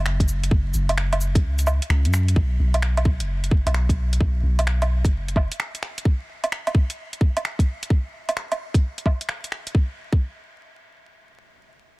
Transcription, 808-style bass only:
0, 0, Header, 1, 2, 480
1, 0, Start_track
1, 0, Tempo, 461538
1, 537, Time_signature, 4, 2, 24, 8
1, 12470, End_track
2, 0, Start_track
2, 0, Title_t, "808-style bass"
2, 0, Program_c, 0, 38
2, 0, Note_on_c, 0, 30, 104
2, 524, Note_off_c, 0, 30, 0
2, 533, Note_on_c, 0, 30, 103
2, 761, Note_off_c, 0, 30, 0
2, 773, Note_on_c, 0, 30, 90
2, 1406, Note_on_c, 0, 37, 85
2, 1422, Note_off_c, 0, 30, 0
2, 1869, Note_off_c, 0, 37, 0
2, 1972, Note_on_c, 0, 37, 89
2, 2130, Note_on_c, 0, 42, 84
2, 2145, Note_off_c, 0, 37, 0
2, 2445, Note_off_c, 0, 42, 0
2, 2454, Note_on_c, 0, 35, 99
2, 2682, Note_off_c, 0, 35, 0
2, 2698, Note_on_c, 0, 35, 84
2, 3330, Note_on_c, 0, 30, 84
2, 3345, Note_off_c, 0, 35, 0
2, 3791, Note_off_c, 0, 30, 0
2, 3807, Note_on_c, 0, 35, 95
2, 4363, Note_off_c, 0, 35, 0
2, 4372, Note_on_c, 0, 35, 99
2, 4601, Note_off_c, 0, 35, 0
2, 4607, Note_on_c, 0, 35, 87
2, 5248, Note_on_c, 0, 30, 81
2, 5264, Note_off_c, 0, 35, 0
2, 5710, Note_off_c, 0, 30, 0
2, 12470, End_track
0, 0, End_of_file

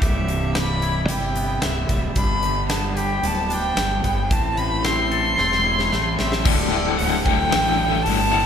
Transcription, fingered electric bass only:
0, 0, Header, 1, 2, 480
1, 0, Start_track
1, 0, Tempo, 535236
1, 24, Time_signature, 4, 2, 24, 8
1, 7578, End_track
2, 0, Start_track
2, 0, Title_t, "Fingered electric bass"
2, 0, Program_c, 0, 33
2, 12, Note_on_c, 0, 24, 88
2, 944, Note_off_c, 0, 24, 0
2, 976, Note_on_c, 0, 31, 89
2, 1437, Note_off_c, 0, 31, 0
2, 1461, Note_on_c, 0, 24, 77
2, 1690, Note_off_c, 0, 24, 0
2, 1695, Note_on_c, 0, 26, 88
2, 1929, Note_off_c, 0, 26, 0
2, 1935, Note_on_c, 0, 31, 95
2, 2867, Note_off_c, 0, 31, 0
2, 2898, Note_on_c, 0, 26, 82
2, 3360, Note_off_c, 0, 26, 0
2, 3378, Note_on_c, 0, 31, 82
2, 3612, Note_off_c, 0, 31, 0
2, 3623, Note_on_c, 0, 31, 88
2, 3855, Note_off_c, 0, 31, 0
2, 3862, Note_on_c, 0, 33, 102
2, 4791, Note_off_c, 0, 33, 0
2, 4829, Note_on_c, 0, 28, 92
2, 5285, Note_off_c, 0, 28, 0
2, 5316, Note_on_c, 0, 33, 87
2, 5541, Note_off_c, 0, 33, 0
2, 5559, Note_on_c, 0, 33, 89
2, 5780, Note_off_c, 0, 33, 0
2, 5785, Note_on_c, 0, 26, 97
2, 6243, Note_off_c, 0, 26, 0
2, 6277, Note_on_c, 0, 26, 101
2, 6728, Note_off_c, 0, 26, 0
2, 6761, Note_on_c, 0, 33, 95
2, 7209, Note_off_c, 0, 33, 0
2, 7227, Note_on_c, 0, 31, 92
2, 7578, Note_off_c, 0, 31, 0
2, 7578, End_track
0, 0, End_of_file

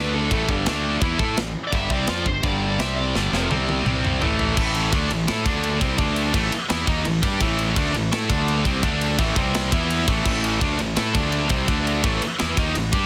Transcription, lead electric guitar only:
0, 0, Header, 1, 2, 480
1, 0, Start_track
1, 0, Key_signature, 0, "minor"
1, 0, Tempo, 355450
1, 421, Time_signature, 4, 2, 24, 8
1, 17625, End_track
2, 0, Start_track
2, 0, Title_t, "Lead electric guitar"
2, 0, Program_c, 0, 29
2, 0, Note_on_c, 0, 71, 75
2, 190, Note_off_c, 0, 71, 0
2, 195, Note_on_c, 0, 69, 82
2, 634, Note_off_c, 0, 69, 0
2, 2261, Note_on_c, 0, 74, 67
2, 2330, Note_off_c, 0, 74, 0
2, 2368, Note_on_c, 0, 76, 106
2, 2572, Note_off_c, 0, 76, 0
2, 2572, Note_on_c, 0, 74, 103
2, 3051, Note_on_c, 0, 72, 78
2, 3069, Note_off_c, 0, 74, 0
2, 3283, Note_on_c, 0, 74, 90
2, 3301, Note_off_c, 0, 72, 0
2, 3775, Note_off_c, 0, 74, 0
2, 3780, Note_on_c, 0, 76, 90
2, 4004, Note_off_c, 0, 76, 0
2, 4009, Note_on_c, 0, 74, 83
2, 4682, Note_off_c, 0, 74, 0
2, 17625, End_track
0, 0, End_of_file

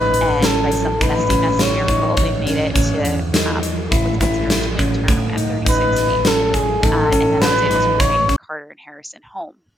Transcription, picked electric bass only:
0, 0, Header, 1, 2, 480
1, 0, Start_track
1, 0, Tempo, 582524
1, 2270, Time_signature, 5, 2, 24, 8
1, 6893, End_track
2, 0, Start_track
2, 0, Title_t, "Picked electric bass"
2, 0, Program_c, 0, 34
2, 0, Note_on_c, 0, 33, 100
2, 794, Note_off_c, 0, 33, 0
2, 830, Note_on_c, 0, 33, 87
2, 1056, Note_off_c, 0, 33, 0
2, 1066, Note_on_c, 0, 33, 81
2, 1521, Note_off_c, 0, 33, 0
2, 1547, Note_on_c, 0, 33, 82
2, 1775, Note_off_c, 0, 33, 0
2, 1788, Note_on_c, 0, 33, 69
2, 2242, Note_off_c, 0, 33, 0
2, 2267, Note_on_c, 0, 33, 99
2, 2382, Note_off_c, 0, 33, 0
2, 2499, Note_on_c, 0, 40, 83
2, 3191, Note_off_c, 0, 40, 0
2, 3226, Note_on_c, 0, 33, 84
2, 3455, Note_off_c, 0, 33, 0
2, 3462, Note_on_c, 0, 33, 85
2, 3919, Note_off_c, 0, 33, 0
2, 3946, Note_on_c, 0, 33, 87
2, 4174, Note_off_c, 0, 33, 0
2, 4189, Note_on_c, 0, 45, 84
2, 4642, Note_off_c, 0, 45, 0
2, 4665, Note_on_c, 0, 33, 96
2, 5593, Note_off_c, 0, 33, 0
2, 5629, Note_on_c, 0, 33, 87
2, 5855, Note_off_c, 0, 33, 0
2, 5871, Note_on_c, 0, 33, 85
2, 6322, Note_off_c, 0, 33, 0
2, 6342, Note_on_c, 0, 33, 75
2, 6571, Note_off_c, 0, 33, 0
2, 6588, Note_on_c, 0, 33, 72
2, 6893, Note_off_c, 0, 33, 0
2, 6893, End_track
0, 0, End_of_file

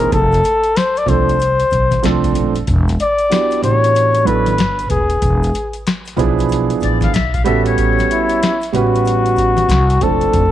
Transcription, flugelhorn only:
0, 0, Header, 1, 2, 480
1, 0, Start_track
1, 0, Tempo, 638298
1, 90, Time_signature, 4, 2, 24, 8
1, 7904, End_track
2, 0, Start_track
2, 0, Title_t, "Flugelhorn"
2, 0, Program_c, 0, 56
2, 0, Note_on_c, 0, 70, 89
2, 93, Note_off_c, 0, 70, 0
2, 98, Note_on_c, 0, 69, 97
2, 579, Note_on_c, 0, 72, 97
2, 590, Note_off_c, 0, 69, 0
2, 736, Note_on_c, 0, 74, 85
2, 747, Note_off_c, 0, 72, 0
2, 819, Note_on_c, 0, 72, 99
2, 831, Note_off_c, 0, 74, 0
2, 1775, Note_off_c, 0, 72, 0
2, 2265, Note_on_c, 0, 74, 106
2, 2708, Note_off_c, 0, 74, 0
2, 2735, Note_on_c, 0, 73, 106
2, 3205, Note_on_c, 0, 71, 95
2, 3217, Note_off_c, 0, 73, 0
2, 3684, Note_off_c, 0, 71, 0
2, 3688, Note_on_c, 0, 68, 78
2, 4379, Note_off_c, 0, 68, 0
2, 6104, Note_on_c, 0, 64, 85
2, 6547, Note_off_c, 0, 64, 0
2, 6587, Note_on_c, 0, 66, 99
2, 7541, Note_on_c, 0, 69, 101
2, 7552, Note_off_c, 0, 66, 0
2, 7904, Note_off_c, 0, 69, 0
2, 7904, End_track
0, 0, End_of_file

